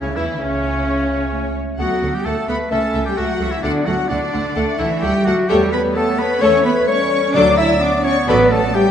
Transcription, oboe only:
Already playing: C#4
0.16 E4
0.40 C#4
1.80 F#4
2.15 G4
2.25 A4
2.49 B4
2.72 A4
3.06 G4
3.17 F#4
3.52 E4
3.63 D4
3.86 F#4
4.08 D4
4.79 E4
5.02 G4
5.25 F#4
5.49 G4
5.72 B4
5.96 A4
6.19 B4
6.42 C#5
6.66 B4
6.88 C#5
7.36 D5
7.58 E5
7.81 D5
8.04 C#5
8.28 B4
8.52 A4
8.74 G4

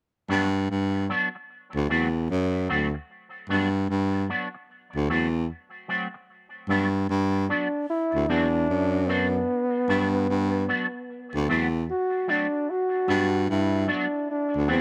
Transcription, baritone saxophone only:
0.30 G2
0.70 G2
1.76 D2
1.89 E2
2.30 F#2
2.70 D2
3.49 G2
3.89 G2
4.96 D2
5.10 E2
6.69 G2
7.09 G2
8.15 D2
8.29 E2
8.69 F#2
9.89 G2
10.29 G2
11.35 D2
11.49 E2
13.09 G2
13.49 G2
14.55 D2
14.70 E2

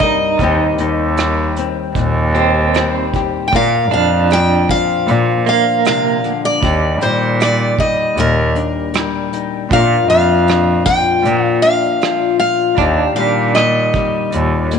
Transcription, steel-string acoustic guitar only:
0.00 D#5
3.48 G5
3.56 F5
3.93 F5
4.33 G5
4.71 F5
5.49 F5
5.87 F5
6.45 D5
7.02 C5
7.42 D5
7.80 D#5
8.20 A#4
9.73 F5
10.10 F5
10.86 G5
11.44 F5
11.62 F5
12.40 F5
13.16 F5
13.55 D#5

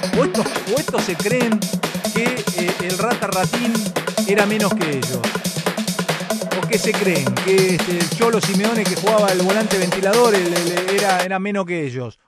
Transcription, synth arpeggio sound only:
0.03 F#3
0.13 F#3
0.24 F#4
0.35 A3
0.46 C#4
0.56 F#3
0.67 F#3
0.77 E3
0.88 F#3
0.98 A3
1.09 F#3
1.20 F#3
1.31 E3
1.41 F#3
1.52 A3
1.62 F#3
1.73 F#3
1.83 E3
1.94 F#3
2.05 A3
2.16 F#3
2.26 F#3
2.37 E3
2.47 F#3
2.58 A3
2.68 F#3
2.80 F#3
2.90 E3
3.01 F#3
3.11 A3
3.22 F#3
3.32 F#3
3.43 E3
3.54 F#3
3.65 A3
3.75 F#3
3.86 F#3
3.96 E3
4.07 F#3
4.17 A3
4.29 F#3
4.39 F#3
4.50 E3
4.60 F#3
4.71 A3
4.81 F#3
4.92 F#3
5.03 E3
5.14 F#3
5.24 A3
5.35 F#3
5.45 F#3
5.56 E3
5.66 F#3
5.78 A3
5.88 F#3
5.99 F#3
6.09 E3
6.20 F#3
6.30 A3
6.41 F#3
6.52 F#3
6.63 E3
6.73 F#3
6.84 F#3
6.94 F#3
7.05 F#3
7.15 F#3
7.27 G3
7.37 F#3
7.48 F#3
7.58 E3
7.69 F#3
7.79 A3
7.90 F#3
8.00 F#3
8.12 E3
8.22 F#3
8.33 F#3
8.43 E3
8.54 F#3
8.64 A3
8.75 F#3
8.86 F#3
8.97 E3
9.07 F#3
9.18 F#3
9.28 E3
9.39 F#3
9.49 A3
9.61 F#3
9.71 F#3
9.82 E3
9.92 F#3
10.03 F#3
10.13 E3
10.24 F#3
10.35 A3
10.46 F#3
10.56 F#3
10.67 E3
10.77 F#3
10.88 F#3
10.98 E3
11.09 F#3
11.20 F#3

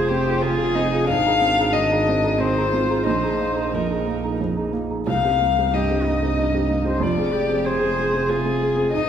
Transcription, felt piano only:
Already playing: F2 C3 C4 F4 G#4
0.11 C4
0.26 F4 G#4
0.42 C3
0.58 F4 G#4
0.75 C4
0.93 F4 G#4
1.10 G#2
1.26 D#4 G#4
1.41 C4
1.59 D#4 G#4
1.74 D#3
1.91 D#4 G#4
2.08 C4
2.24 D#4 G#4
2.40 D#3
2.58 D#4 G#4
2.73 C4
2.90 D#4 G#4
3.06 A#1
3.23 D#4 G#4
3.39 A#3
3.56 D#4 G#4
3.73 F2
3.91 D#4 G#4
4.07 A#3
4.24 D#4 G#4
4.41 F2
4.57 D#4 G#4
4.73 A#3
4.90 D#4 G#4
5.07 C2
5.24 C4 G4
5.40 A#3
5.57 C4 G4
5.73 G2
5.90 C4 G4
6.06 A#3
6.22 C4 G4
6.39 G2
6.53 C4 G4
6.69 A#3
6.84 C4 G4
7.00 F2
7.17 C4 G#4
7.33 G#3
7.49 C4 G#4
7.64 C3
7.80 C4 G#4
7.98 G#3
8.13 C4 G#4
8.29 C3
8.45 C4 G#4
8.61 G#3
8.76 C4 G#4
8.93 G#2

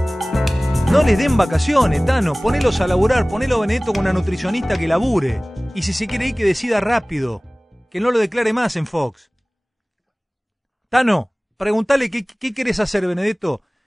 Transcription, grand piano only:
Already playing: F#3 F#4 A4 C5 E5
0.33 F#3 F#4 A4 C5 E5
0.99 E3 B3 D4 G4 A4 F#5
1.80 E3 B3 D4 G4 A4 F#5
2.47 E3 B3 D4 G4 A4 F#5
3.14 E3 B3 D4 G4 A4 F#5
3.94 E3 B3 D4 G4 A4 F#5
4.62 E3 B3 D4 G4 A4 F#5
5.27 B3 A4 C5 D#5 G5
6.08 B3 A4 C5 D#5 G5
6.75 B3 A4 C5 D#5 G5
7.43 B3 A4 C5 D#5 G5
8.23 B3 A4 C5 D#5 G5
8.90 B3 A4 C5 D#5 G5

